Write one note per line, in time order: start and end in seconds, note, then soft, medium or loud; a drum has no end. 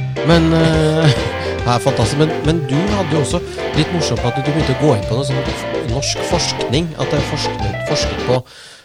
0.00 0.14 C2 medium
0.00 0.17 G5 medium
0.16 0.30 C3 medium
0.16 0.30 G3 medium
0.16 0.31 A#3 medium
0.16 0.23 E4 medium
0.16 0.31 E4 medium
0.16 0.24 G4 medium
0.16 0.24 A#4 medium
0.16 0.24 D5 loud
0.16 0.59 G5 medium
0.16 muted upright bass stroke soft
0.16 snare soft
0.16 ride medium
0.30 0.72 D2 medium
0.30 0.64 C3 medium
0.30 0.64 G3 medium
0.30 0.64 A#3 medium
0.30 0.64 E4 medium
0.30 kick medium
0.30 snare medium
0.30 ride medium
0.59 0.66 E4 medium
0.59 0.66 G4 medium
0.59 0.67 A#4 medium
0.59 0.67 D5 medium
0.59 snare soft
0.59 ride medium
0.73 1.15 E2 medium
0.73 0.88 A#4 medium
0.73 0.88 D5 medium
0.73 kick medium
0.73 ride medium
0.89 1.02 A#4 medium
0.89 1.03 D5 medium
1.01 1.15 C3 medium
1.01 1.15 G3 medium
1.01 1.16 A#3 medium
1.01 1.09 E4 medium
1.01 1.16 E4 medium
1.01 1.09 G4 medium
1.01 1.09 A#4 medium
1.01 1.16 A#4 medium
1.01 1.10 D5 medium
1.01 1.17 D5 medium
1.01 snare soft
1.01 ride medium
1.16 1.58 F2 medium
1.16 1.49 C3 medium
1.16 1.49 G3 medium
1.16 1.50 A#3 medium
1.16 1.50 E4 medium
1.16 1.30 G4 medium
1.16 1.31 C5 medium
1.16 kick medium
1.16 snare loud
1.16 ride medium
1.32 1.44 G4 medium
1.32 1.44 C5 medium
1.44 1.52 E4 medium
1.44 1.52 G4 medium
1.44 1.59 G4 medium
1.44 1.52 A#4 medium
1.44 1.59 C5 medium
1.44 1.52 D5 medium
1.44 snare soft
1.44 ride medium
1.58 2.00 G2 medium
1.58 2.85 G4 medium
1.58 kick medium
1.58 ride medium
1.87 2.00 G2 medium
1.87 2.01 F3 medium
1.87 2.02 B3 medium
1.87 2.02 D4 medium
1.87 1.95 F4 medium
1.87 1.95 A4 medium
1.87 1.95 B4 medium
1.87 1.95 D5 medium
1.87 snare soft
1.87 ride medium
2.02 2.35 G2 medium
2.02 2.44 A2 loud
2.02 2.35 F3 medium
2.02 2.35 B3 medium
2.02 2.35 D4 medium
2.02 kick medium
2.02 snare loud
2.02 ride medium
2.29 2.37 F4 medium
2.29 2.37 A4 medium
2.29 2.37 B4 medium
2.29 2.38 F5 loud
2.29 snare soft
2.29 ride medium
2.33 2.95 A4 medium
2.44 2.71 B2 medium
2.44 kick medium
2.44 ride medium
2.72 2.86 G2 medium
2.72 2.87 F3 medium
2.72 2.87 B3 medium
2.72 2.87 D4 medium
2.72 2.80 F4 medium
2.72 2.80 A4 medium
2.72 2.80 B4 medium
2.72 2.80 E5 medium
2.72 muted upright bass stroke soft
2.72 snare soft
2.72 ride medium
2.87 3.21 G2 medium
2.87 3.29 G2 medium
2.87 3.21 F3 medium
2.87 3.21 B3 medium
2.87 3.21 D4 medium
2.87 kick medium
2.87 snare loud
2.87 ride medium
2.95 3.15 G4 medium
3.14 3.22 F4 medium
3.14 3.23 A4 medium
3.14 3.23 B4 medium
3.14 3.23 D5 medium
3.14 ride medium
3.18 3.31 G4 medium
3.18 snare soft
3.30 3.72 D2 medium
3.30 3.46 G4 medium
3.30 kick medium
3.30 snare soft
3.30 ride medium
3.47 4.08 G4 medium
3.57 3.72 G2 medium
3.57 3.73 F3 medium
3.57 3.73 B3 medium
3.57 3.73 D4 medium
3.57 3.65 F4 medium
3.57 3.66 A4 medium
3.57 3.66 B4 medium
3.57 3.66 E5 loud
3.57 ride medium
3.61 snare soft
3.73 4.15 F2 medium
3.73 4.06 G2 medium
3.73 4.07 F3 medium
3.73 4.07 B3 medium
3.73 4.07 D4 medium
3.73 kick medium
3.73 snare medium
3.73 ride medium
4.00 4.08 F4 medium
4.00 4.09 A4 medium
4.00 4.09 B4 medium
4.00 4.09 D5 loud
4.00 ride medium
4.04 snare soft
4.16 4.58 E2 medium
4.16 4.32 D5 medium
4.16 4.31 G5 medium
4.16 kick medium
4.16 snare soft
4.16 ride loud
4.34 4.46 D5 medium
4.34 4.47 G5 medium
4.43 4.57 G2 medium
4.43 4.58 F3 medium
4.43 4.58 B3 medium
4.43 4.59 D4 medium
4.43 4.51 F4 medium
4.43 4.52 A4 medium
4.43 4.52 B4 medium
4.43 4.59 B4 medium
4.43 4.52 D5 medium
4.43 4.60 E5 medium
4.43 snare soft
4.43 ride medium
4.59 4.86 D2 medium
4.59 4.92 G2 medium
4.59 4.92 F3 medium
4.59 4.92 B3 medium
4.59 4.93 D4 medium
4.59 4.73 B4 medium
4.59 4.75 E5 medium
4.59 kick medium
4.59 snare loud
4.59 ride medium
4.75 5.99 D5 medium
4.87 4.94 F4 medium
4.87 4.95 A4 medium
4.87 4.95 B4 medium
4.87 4.95 F5 medium
4.87 muted upright bass stroke soft
4.87 snare soft
4.87 ride medium
5.02 5.44 C2 medium
5.02 kick medium
5.02 snare soft
5.02 ride medium
5.30 5.42 C3 medium
5.30 5.43 G3 medium
5.30 5.43 A#3 medium
5.30 5.37 E4 medium
5.30 5.43 E4 medium
5.30 5.38 G4 medium
5.30 5.38 A#4 medium
5.30 5.38 D5 medium
5.30 snare soft
5.30 ride medium
5.44 5.87 A#1 loud
5.44 5.77 C3 medium
5.44 5.77 G3 medium
5.44 5.77 A#3 medium
5.44 5.78 E4 medium
5.44 kick medium
5.44 snare loud
5.44 ride medium
5.48 5.61 E5 medium
5.64 5.76 D5 medium
5.73 5.81 E4 medium
5.73 5.81 G4 medium
5.73 5.81 A#4 medium
5.73 5.81 C5 medium
5.73 5.89 F5 medium
5.73 snare soft
5.73 ride medium
5.88 6.15 A1 medium
5.88 6.03 D5 medium
5.88 kick medium
5.88 snare soft
5.88 ride medium
6.05 6.17 F5 medium
6.15 6.29 F3 medium
6.15 6.29 C4 medium
6.15 6.23 D#4 medium
6.15 6.30 D#4 medium
6.15 6.23 G4 medium
6.15 6.30 A4 medium
6.15 6.23 A4 medium
6.15 6.24 C5 medium
6.15 6.31 D5 medium
6.15 snare soft
6.15 ride medium
6.30 6.57 F1 medium
6.30 6.63 F3 medium
6.30 6.63 C4 medium
6.30 6.64 D#4 medium
6.30 6.64 A4 medium
6.30 6.73 F5 medium
6.30 kick medium
6.30 snare loud
6.30 ride medium
6.58 6.66 D#4 medium
6.58 6.66 G4 medium
6.58 6.66 A4 medium
6.58 6.66 D#5 medium
6.58 muted upright bass stroke soft
6.58 snare soft
6.58 ride soft
6.73 7.15 G1 medium
6.73 kick medium
6.73 ride medium
7.00 7.15 G2 medium
7.00 7.16 F3 medium
7.00 7.16 B3 medium
7.00 7.08 D4 medium
7.00 7.16 D4 medium
7.00 7.09 F4 medium
7.00 7.09 A4 medium
7.00 7.09 B4 loud
7.00 snare soft
7.00 ride medium
7.16 7.58 A1 medium
7.16 7.49 G2 medium
7.16 7.49 F3 medium
7.16 7.49 B3 medium
7.16 7.50 D4 medium
7.16 kick medium
7.16 snare loud
7.16 ride medium
7.44 7.52 D4 medium
7.44 7.52 F4 medium
7.44 7.52 A4 medium
7.44 7.52 B4 medium
7.44 7.60 A5 medium
7.44 snare soft
7.44 ride medium
7.59 7.86 B1 medium
7.59 7.73 G5 medium
7.59 kick loud
7.59 snare medium
7.74 7.87 E5 medium
7.87 8.00 G2 medium
7.87 8.01 F3 medium
7.87 8.02 B3 medium
7.87 7.95 D4 medium
7.87 8.01 D4 medium
7.87 7.95 F4 medium
7.87 7.95 A4 medium
7.87 8.01 D5 medium
7.87 7.95 D5 medium
7.87 muted upright bass stroke soft
7.87 snare medium
8.02 8.36 D2 medium
8.02 8.35 G2 medium
8.02 8.35 F3 medium
8.02 8.35 B3 medium
8.02 8.35 D4 medium
8.02 8.16 A4 medium
8.02 kick medium
8.02 snare medium
8.18 8.36 G4 medium
8.18 snare medium
8.30 8.36 D4 medium
8.30 8.36 F4 medium
8.30 8.36 A4 medium
8.30 8.36 B4 medium
8.30 snare medium